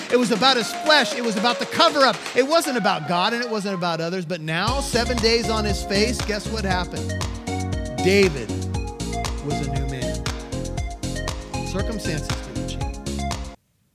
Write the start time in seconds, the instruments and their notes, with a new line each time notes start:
Already playing: analog synth pad F#3 D#4 A#4, riser
0.10 synth pluck A#3 C#4 D#4 F#4, kick, snare, shaker
0.23 snare, closed hi-hat, shaker
0.35 synth pluck A#3 C#4 D#4 F#4, snare, open hi-hat, shaker
0.48 synth arpeggio sound F#3, snare, closed hi-hat, shaker
0.61 synth arpeggio sound A#2, analog synth pad G#3 C#4 A#4, synth pluck A#3 C#4 F4 G#4, soft synth lead F5, kick, snare, shaker
0.73 synth arpeggio sound G#3, snare, closed hi-hat, shaker
0.86 synth pluck A#3 C#4 F4 G#4, snare, open hi-hat, shaker
0.99 synth arpeggio sound G#3, soft synth lead D#5, snare, closed hi-hat, shaker
1.11 synth pluck A#3 C#4 F4 G#4, synth arpeggio sound C#4, soft synth lead C#5, kick, snare, shaker
1.24 synth arpeggio sound C#4, snare, closed hi-hat, shaker
1.37 synth pluck A#3 C#4 F4 A#4, synth arpeggio sound C#4, soft synth lead C#5, snare, open hi-hat, shaker
1.50 snare, closed hi-hat, shaker
1.62 synth pluck A#3 C#4 F4 G#4, soft synth lead A#4, kick, snare, shaker
1.75 snare, closed hi-hat, shaker
1.88 synth pluck A#3 C#4 F4 G#4, snare, open hi-hat, shaker
2.01 snare, closed hi-hat, shaker
2.13 synth pluck A#3 C#4 F4 G#4, snare, shaker
2.26 snare, closed hi-hat, shaker
2.39 synth pluck G#3 C4 D#4 G#4, analog synth pad D#4 C5, open hi-hat, shaker
2.51 synth arpeggio sound G#3, closed hi-hat, shaker
2.64 soft synth lead F#5, kick, snare
3.03 soft synth lead F5
3.16 soft synth lead D#5
3.41 soft synth lead D#5
3.66 soft synth lead C5
4.67 analog synth pad C#3 G#3 F4, synth pluck G#3 C#4 F4 G#4 C#5, digital synth lead G#5, kick, crash, impact, shaker
4.80 closed hi-hat, shaker
4.93 fm bass C#2, synth pluck G#3 C#4 F4 G#4 C#5, open hi-hat, shaker
5.06 digital synth lead F5, closed hi-hat, shaker
5.18 synth pluck G#3 C#4 F4 G#4 C#5, kick, clap, shaker
5.31 closed hi-hat, shaker
5.44 fm bass C#2, synth pluck G#3 C#4 F4 G#4 C#5, digital synth lead F5, open hi-hat, shaker
5.57 closed hi-hat, shaker
5.69 synth pluck G#3 C#4 F4 G#4 C5, digital synth lead F5, kick, shaker
5.82 closed hi-hat, shaker
5.95 fm bass C#2, synth pluck G#3 C#4 F4 G#4 C#5, digital synth lead D#5, open hi-hat, shaker
6.07 closed hi-hat, shaker
6.20 synth pluck G#3 C#4 F4 G#4 C#5, kick, clap, shaker
6.33 closed hi-hat, shaker
6.46 fm bass C#2, synth pluck G#3 C#4 F4 G#4 C#5, open hi-hat, shaker
6.58 closed hi-hat, shaker
6.71 analog synth pad D#3 A#3 F#4, synth pluck A#3 C#4 D#4 F#4 A#4, digital synth lead F5, kick, shaker
6.84 closed hi-hat, shaker
6.96 fm bass F#2, synth pluck A#3 C#4 D#4 F#4 A#4, open hi-hat, shaker
7.09 digital synth lead D#5, closed hi-hat, shaker
7.22 synth pluck A#3 C#4 D#4 F#4 A#4, kick, clap, shaker
7.35 closed hi-hat, shaker
7.47 fm bass F#2, synth pluck A#3 C#4 D#4 F#4 A#4, digital synth lead F#5, open hi-hat, shaker
7.60 closed hi-hat, shaker
7.73 synth pluck A#3 C#4 D#4 F#4 A#4, digital synth lead D#5, kick, shaker
7.85 closed hi-hat, shaker
7.98 fm bass F#2, synth pluck A#3 C#4 D#4 F#4 A#4, digital synth lead F#5, open hi-hat, shaker
8.11 closed hi-hat, shaker
8.23 synth pluck A#3 C#4 D#4 F#4 C#5, kick, clap, shaker
8.36 closed hi-hat, shaker
8.49 fm bass F#2, synth pluck A#3 C#4 D#4 F#4 A#4, open hi-hat, shaker
8.62 closed hi-hat, shaker
8.74 analog synth pad C#3 A#3 G#4, synth pluck A#3 C#4 F4 G#4 A#4, digital synth lead G#5, kick, shaker
8.87 closed hi-hat, shaker
9.00 fm bass A#1, synth pluck A#3 C#4 F4 G#4 A#4, open hi-hat, shaker
9.13 digital synth lead F5, closed hi-hat, shaker
9.25 synth pluck A#3 C#4 F4 G#4 A#4, kick, clap, shaker
9.38 closed hi-hat, shaker
9.50 fm bass A#1, synth pluck A#3 C#4 F4 G#4 A#4, digital synth lead F5, open hi-hat, shaker
9.63 closed hi-hat, shaker
9.76 synth pluck A#3 C#4 F4 G#4 A#4, digital synth lead F5, kick, shaker
9.89 closed hi-hat, shaker
10.01 fm bass A#1, synth pluck A#3 C#4 F4 G#4 A#4, digital synth lead D#5, open hi-hat, shaker
10.14 closed hi-hat, shaker
10.27 synth pluck A#3 C#4 F4 G#4 A#4, kick, clap, shaker
10.40 closed hi-hat, shaker
10.52 fm bass F1, analog synth pad D#3 G#3 F4, synth pluck C4 D#4 F4 G#4 C5, open hi-hat, shaker
10.65 closed hi-hat, shaker
10.78 digital synth lead F5, kick, shaker
10.91 closed hi-hat, shaker
11.03 fm bass F1, synth pluck C4 D#4 F4 G#4 C5, open hi-hat, shaker
11.16 digital synth lead D#5, closed hi-hat, shaker
11.28 synth pluck C4 D#4 F4 G#4 C5, kick, clap, shaker
11.41 closed hi-hat, shaker
11.54 fm bass F1, synth pluck C4 D#4 F4 G#4 C5, digital synth lead G#5, open hi-hat, shaker
11.66 closed hi-hat, shaker
11.79 synth pluck C4 D#4 F4 G#4 C5, digital synth lead D#5, kick, shaker
11.92 closed hi-hat, shaker
12.04 fm bass F1, synth pluck C4 D#4 F4 G#4 C5, digital synth lead C5, open hi-hat, shaker
12.18 closed hi-hat, shaker
12.30 synth pluck C4 D#4 F4 G#4 C5, kick, clap, shaker
12.43 closed hi-hat, shaker
12.55 fm bass F1, synth pluck C4 D#4 F4 G#4 C5, open hi-hat, shaker
12.68 closed hi-hat, shaker
12.81 analog synth pad C#3, synth pluck G#3 C#4 F4 G#4 C#5, digital synth lead G#5, kick, shaker
12.94 closed hi-hat, shaker
13.06 fm bass C#2, synth pluck G#3 C#4 F4 G#4 C#5, open hi-hat, shaker
13.19 digital synth lead F5, closed hi-hat, shaker
13.32 synth pluck G#3 C#4 F4 G#4 C5, kick, clap, shaker
13.45 closed hi-hat, shaker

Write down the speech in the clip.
It was about his flesh. It was about the cover up. It wasn't about God and it wasn't about others. But now, seven days on his face, guess what happened? David was a new man. Circumstances didn't change.